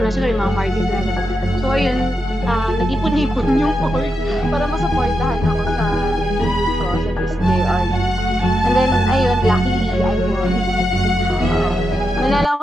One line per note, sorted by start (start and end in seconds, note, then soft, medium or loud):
0.00 3.44 F#1 medium
0.00 0.34 F#2 soft
0.00 0.16 A3 soft
0.00 0.16 A4 soft
0.00 0.42 C#5 medium
0.00 0.42 C#5 soft
0.00 1.14 F#6 soft
0.17 0.25 F#3 medium
0.17 0.41 A3 soft
0.17 0.41 A4 soft
0.30 0.38 A3 medium
0.42 0.85 F#2 medium
0.42 0.50 F#3 medium
0.42 0.66 A3 soft
0.42 0.66 A4 soft
0.42 1.41 F#5 medium
0.67 0.91 A3 soft
0.67 0.75 F#4 soft
0.67 0.91 A4 soft
0.80 0.88 F#3 medium
0.92 1.34 F#2 medium
0.92 1.15 A3 soft
0.92 1.00 F#4 medium
0.92 1.16 A4 soft
1.05 1.13 A3 medium
1.17 1.25 F#3 medium
1.17 1.41 A3 soft
1.17 1.41 A4 soft
1.17 2.63 G#6 soft
1.30 1.37 F#4 medium
1.42 1.84 F#2 medium
1.42 1.50 F#3 medium
1.42 1.67 A3 soft
1.42 1.66 A4 soft
1.42 2.40 F#5 medium
1.55 1.63 F#4 medium
1.68 1.92 A3 soft
1.68 1.75 F#4 medium
1.68 1.92 A4 soft
1.81 1.88 F#3 medium
1.93 2.35 F#2 medium
1.93 2.18 A3 soft
1.93 2.00 F#4 medium
1.93 2.17 A4 soft
2.18 2.25 F#3 medium
2.18 2.42 A3 soft
2.18 2.42 A4 soft
2.30 2.38 A3 medium
2.43 2.85 F#2 medium
2.43 2.50 F#3 medium
2.43 2.66 A3 soft
2.43 2.67 A4 soft
2.43 2.92 A5 medium
2.68 2.92 A3 soft
2.68 2.75 F#4 medium
2.68 2.91 A4 soft
2.81 2.88 F#3 medium
2.93 3.34 F#2 medium
2.93 3.16 A3 soft
2.93 3.00 F#4 medium
2.93 3.16 A4 soft
2.93 3.42 A5 soft
2.93 3.42 A5 medium
3.06 3.13 A3 medium
3.17 3.26 F#3 medium
3.17 3.42 A3 soft
3.17 3.42 A4 soft
3.31 3.38 F#4 medium
3.42 7.44 E1 medium
3.42 3.84 E2 medium
3.42 3.50 E3 medium
3.42 3.66 B3 soft
3.42 3.66 G#4 soft
3.42 3.93 G#5 medium
3.42 3.92 G#5 medium
3.55 3.63 E4 medium
3.67 3.91 B3 soft
3.67 3.75 E4 medium
3.67 3.92 G#4 soft
3.80 3.88 E3 medium
3.92 4.34 E2 medium
3.92 4.16 B3 soft
3.92 4.00 E4 soft
3.92 4.16 G#4 soft
3.92 4.42 E5 medium
3.92 4.43 E5 medium
4.17 4.25 E3 medium
4.17 4.41 B3 soft
4.17 4.41 G#4 soft
4.30 4.37 G#3 medium
4.42 4.84 E2 medium
4.42 4.50 E3 medium
4.42 4.66 B3 soft
4.42 4.66 G#4 soft
4.42 5.41 G#5 medium
4.42 5.42 G#5 medium
4.67 4.91 B3 soft
4.67 4.75 E4 soft
4.67 4.91 G#4 soft
4.80 4.87 E3 medium
4.92 5.35 E2 medium
4.92 5.15 B3 soft
4.92 5.00 E4 soft
4.92 5.15 G#4 medium
5.05 5.13 G#3 medium
5.16 5.25 E3 medium
5.16 5.40 B3 soft
5.16 5.40 G#4 soft
5.30 5.38 E4 medium
5.41 5.84 E2 medium
5.41 5.50 E3 medium
5.41 5.65 B3 soft
5.41 5.64 G#4 soft
5.41 6.40 G#5 medium
5.41 6.41 G#5 medium
5.55 5.62 E4 medium
5.66 5.90 B3 soft
5.66 5.75 E4 medium
5.66 5.90 G#4 soft
5.66 7.13 F#6 soft
5.80 5.88 E3 medium
5.91 6.34 E2 medium
5.91 6.15 B3 soft
5.91 6.00 E4 medium
5.91 6.15 G#4 soft
6.16 6.25 E3 medium
6.16 6.41 B3 soft
6.16 6.41 G#4 medium
6.30 6.37 G#3 medium
6.42 6.84 E2 medium
6.42 6.50 E3 medium
6.42 6.66 B3 soft
6.42 6.65 G#4 medium
6.42 6.92 B5 medium
6.67 6.90 B3 medium
6.67 6.75 E4 medium
6.67 6.90 G#4 medium
6.80 6.88 E3 medium
6.91 7.34 E2 medium
6.91 7.15 B3 medium
6.91 7.00 E4 medium
6.91 7.15 G#4 medium
7.05 7.13 G#3 medium
7.16 7.25 E3 medium
7.16 7.41 B3 medium
7.16 7.41 G#4 soft
7.16 8.63 G#6 soft
7.30 7.38 E4 medium
7.42 11.43 F#1 medium
7.42 7.85 F#2 medium
7.42 7.50 F#3 medium
7.42 7.65 A3 medium
7.42 7.65 F#4 medium
7.42 7.89 A5 medium
7.56 7.63 F#4 medium
7.67 7.91 A3 soft
7.67 7.91 F#4 soft
7.67 7.76 F#4 medium
7.81 7.88 F#3 medium
7.92 8.34 F#2 medium
7.92 8.16 A3 medium
7.92 8.15 F#4 soft
7.92 8.01 F#4 medium
7.92 8.42 F#5 medium
7.92 8.43 F#5 medium
8.17 8.25 F#3 medium
8.17 8.41 A3 medium
8.17 8.41 F#4 medium
8.31 8.38 A3 medium
8.42 8.85 F#2 medium
8.42 8.51 F#3 medium
8.42 8.66 A3 medium
8.42 8.66 F#4 medium
8.42 9.43 A5 loud
8.42 9.41 A5 loud
8.67 8.91 A3 medium
8.67 8.91 F#4 medium
8.67 8.76 F#4 medium
8.81 8.88 F#3 medium
8.92 9.34 F#2 medium
8.92 9.17 A3 medium
8.92 9.17 F#4 medium
8.92 9.00 F#4 medium
8.92 10.38 F#5 soft
8.92 10.38 F#6 soft
9.05 9.13 A3 medium
9.18 9.25 F#3 medium
9.18 9.42 A3 medium
9.18 9.41 F#4 soft
9.30 9.38 F#4 medium
9.42 9.84 F#2 medium
9.42 9.50 F#3 medium
9.42 9.66 A3 medium
9.42 9.66 F#4 medium
9.42 9.91 F#5 medium
9.42 9.92 F#5 medium
9.55 9.62 F#4 medium
9.67 9.91 A3 soft
9.67 9.91 F#4 medium
9.67 9.75 F#4 medium
9.80 9.88 F#3 medium
9.92 10.34 F#2 medium
9.92 10.16 A3 medium
9.92 10.16 F#4 medium
9.92 10.01 F#4 medium
9.92 10.42 C#5 medium
9.92 10.43 C#5 medium
10.17 10.25 F#3 medium
10.17 10.40 A3 medium
10.17 10.40 F#4 medium
10.30 10.37 A3 medium
10.42 10.84 F#2 medium
10.42 10.50 F#3 medium
10.42 10.65 A3 medium
10.42 10.65 F#4 medium
10.42 11.43 F#5 medium
10.42 11.43 F#5 loud
10.66 10.90 A3 medium
10.66 10.90 F#4 medium
10.66 10.75 F#4 soft
10.80 10.87 F#3 medium
10.91 11.34 F#2 medium
10.91 11.16 A3 medium
10.91 11.16 F#4 medium
10.91 11.00 F#4 medium
11.05 11.12 A3 medium
11.17 11.25 F#3 medium
11.17 11.42 A3 medium
11.17 11.42 F#4 soft
11.30 11.37 F#4 medium
11.42 12.45 E1 medium
11.42 11.84 E2 medium
11.42 11.50 E3 medium
11.42 11.66 B3 medium
11.42 11.66 G#4 medium
11.42 11.92 E5 medium
11.42 11.93 E5 medium
11.54 11.62 E4 medium
11.67 11.90 B3 medium
11.67 11.75 E4 soft
11.67 11.90 G#4 soft
11.79 11.87 E3 medium
11.91 12.34 E2 medium
11.91 12.15 B3 medium
11.91 11.99 E4 medium
11.91 12.15 G#4 soft
11.91 12.41 G#5 medium
11.91 12.43 G#5 medium
12.16 12.24 E3 medium
12.16 12.40 B3 medium
12.16 12.40 G#4 soft
12.16 12.45 G#5 soft
12.16 12.45 G#6 soft
12.29 12.37 G#3 medium
12.41 12.45 E2 medium
12.41 12.45 E3 medium
12.41 12.45 B3 soft
12.41 12.45 G#4 medium